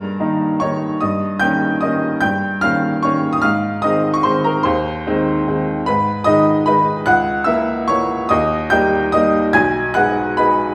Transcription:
Already playing: G2 A#4 A#5
0.20 D#3 A#3 D#4
0.60 D#3 A#3 D#4 C#5 C#6
1.01 G2 D#5 D#6
1.40 D#3 A#3 C#4 G5 G6
1.81 D#3 A#3 C#4 D#5 D#6
2.21 G2 G5 G6
2.61 D#3 A#3 C#4 F5 F6
3.03 D#3 A#3 C#4 C#5 C#6
3.33 D#6
3.42 G#2 F5 F6
3.82 D#3 G#3 C4 D#5 D#6
4.14 C#6
4.23 D#3 G#3 C4 C5 C6
4.44 A#4 A#5
4.63 D#2 C5 C6
5.07 D#3 G#3 C4
5.47 D#3 G#3 C4
5.86 G#2 B4 B5
6.24 D#3 G#3 D#4 D#5 D#6
6.66 D#3 G#3 D#4 B4 B5
7.06 C#2 F#5 F#6
7.44 E3 A#3 E5 E6
7.88 E3 A#3 C#5 C#6
8.29 D#2 D#5 D#6
8.70 G3 A#3 D#4 G5 G6
9.12 G3 A#3 D#4 D#5 D#6
9.53 B1 G#5 G#6
9.94 G#3 B3 D#4 F#5 F#6
10.37 G#3 B3 D#4 B4 B5

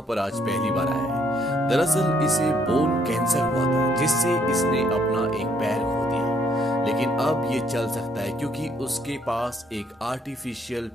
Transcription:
0.32 A#2 C#4 A#4 C#5
0.70 C3
1.08 A#2 F4 F5
1.47 C#3
1.85 D#3 F#3 F#4 D#5
2.26 G#2
2.66 F2 F3 F4 C5
3.08 A#2
3.51 C3 F3 G#4
3.95 A#2
4.41 F2 A3 A4
4.89 A2
5.39 A#2 C#4 F4 A#4

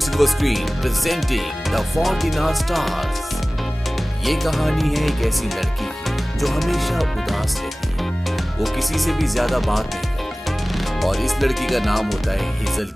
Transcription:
Already playing: D#1 F4 G#4 D#5 G#5
0.01 closed hi-hat
0.12 F1 D#4 G4 G#4 C5, closed hi-hat
0.28 G#4
0.40 G#1 G#4, kick
0.55 F1 D#4 G4 G#4 C5, closed hi-hat
0.68 snare, closed hi-hat
0.83 D#4 G4 G#4 C5, kick
0.95 shaker
1.11 F4, cross-stick, closed hi-hat
1.23 F4, kick, closed hi-hat
1.38 D#4 G4 G#4 C5
1.50 cross-stick
1.65 F1 D#4 G4 G#4 C5, closed hi-hat
1.78 snare, closed hi-hat
1.93 D#1
2.05 D#4 G4 G#4 C5, shaker
2.21 F1, closed hi-hat
2.32 D#4 G4 G#4 C5, closed hi-hat
2.48 G#4
2.60 F4, kick
2.75 D#4 G4 G#4 C5, closed hi-hat
2.88 snare, closed hi-hat
3.03 D#4 G4 G#4 C5, kick
3.15 shaker
3.31 F1, closed hi-hat
3.43 A#1 G#4, kick, closed hi-hat
3.58 A#1 C#4 F4 G#4 C5
3.68 C#5
3.86 C#4 F4 G#4 C5, closed hi-hat
3.98 G#1, snare, closed hi-hat
4.22 F4 G#4 C5 A#5, shaker
4.27 C#4
4.41 closed hi-hat
4.53 A#1 C#4 F4 G#4 C5, closed hi-hat
4.68 G#4
4.80 C#2 G#4, kick
4.95 A#1 C#4 F4 G#4 C5, closed hi-hat
5.08 snare, closed hi-hat
5.23 C#4 F4 G#4 C5, kick
5.33 A1, shaker
5.51 F4, cross-stick, closed hi-hat
5.59 kick, cross-stick
5.63 F4, closed hi-hat
5.68 cross-stick
5.78 C#4 F4 G#4 C5
5.91 cross-stick
6.06 A#1 C#4 F4 G#4 C5, closed hi-hat
6.18 snare, closed hi-hat
6.34 G#1
6.45 C#4 F4 G#4 C5, shaker
6.61 G#1 F4, closed hi-hat
6.73 C#4 F4 G#4 C5, closed hi-hat
6.89 A#1
7.01 C#4 D#4 F4 G#4 C5, kick
7.16 F4
7.28 C#2 F4, snare, closed hi-hat
7.44 kick
7.55 C#4 F4 G#4 C5, shaker
7.71 closed hi-hat
7.83 F1 F4, kick, closed hi-hat
7.94 D#5
7.98 F2 D#4 G4 G#4 C5
8.22 G#5
8.26 D#4 G4 G#4 C5, closed hi-hat
8.38 D#1, snare, closed hi-hat
8.65 D#4 G4 G#4 C5, shaker
8.82 closed hi-hat
8.93 F1 D#4 G4 G#4 C5, closed hi-hat
9.09 G#4
9.21 G#1 G#4, kick
9.36 F1 D#4 G4 G#4 C5, closed hi-hat
9.49 snare, closed hi-hat
9.64 D#4 G4 G#4 C5, kick
9.76 shaker
9.91 F4, cross-stick, closed hi-hat
10.04 F4, kick, closed hi-hat
10.19 D#4 G4 G#4 C5
10.31 cross-stick
10.46 F1 D#4 G4 G#4 C5, closed hi-hat
10.59 snare, closed hi-hat
10.62 snare
10.66 snare
10.70 snare
10.74 D#1, snare
10.77 snare
10.80 snare
10.83 D#4 G4 G#4 C5, snare, shaker
11.01 F1, closed hi-hat
11.13 D#4 G4 G#4 C5, closed hi-hat
11.29 G#4
11.41 F4, kick
11.56 D#4 G4 G#4 C5, closed hi-hat
11.69 snare, closed hi-hat
11.84 D#4 G4 G#4 C5, kick
11.96 shaker
12.12 F1, closed hi-hat
12.24 A#1 G#4, kick, closed hi-hat
12.29 C#5
12.39 A#1 C#4 F4 G#4 C5
12.61 A#5
12.66 C#4 F4 G#4 C5, closed hi-hat

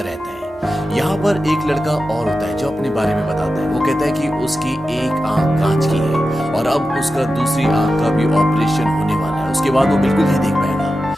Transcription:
Already playing: G#2 F4 D#5 F5 C6 F6 G#6 C7 D#7
0.20 C6
0.42 D#5
0.62 G#1 G#2 F5
0.92 A#4
1.20 D#3
1.48 C6
1.73 F5
2.00 A#5
2.26 G#2 D#5
2.53 A#4
2.79 G#3
3.03 G#1 G#2 D#5
3.30 A#4
3.41 C4
3.56 D#3
3.80 C6
4.07 D#5
4.32 A#5
4.57 C6
4.84 D#5
4.98 C4
5.11 C6
5.36 D#1 D#2 F5
5.64 G4
5.77 C#4
5.90 A#2
6.14 C#6
6.40 F5
6.65 G5
6.89 G#5 C#6 G6
6.96 A#6
7.15 F5
7.28 C#4
7.40 C#6
7.63 G#1 G#2 G5
7.88 A#4
8.01 C4
8.13 D#3
8.36 C6
8.61 G5
8.86 A#5
9.10 C6
9.33 G5
9.45 C4
9.57 C6
9.80 G1 G2 F5
10.05 A4
10.18 C4
10.30 D3
10.55 C6
10.79 F5
11.04 A5

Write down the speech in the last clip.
रहता है। यहाँ पर एक लड़का और होता है जो अपने बारे में बताता है। वो कहता है कि उसकी एक आँख कांच की है और अब उसका दूसरी आँख का भी ऑपरेशन होने वाला है। उसके बाद वो बिल्कुल नहीं देख पाएगा।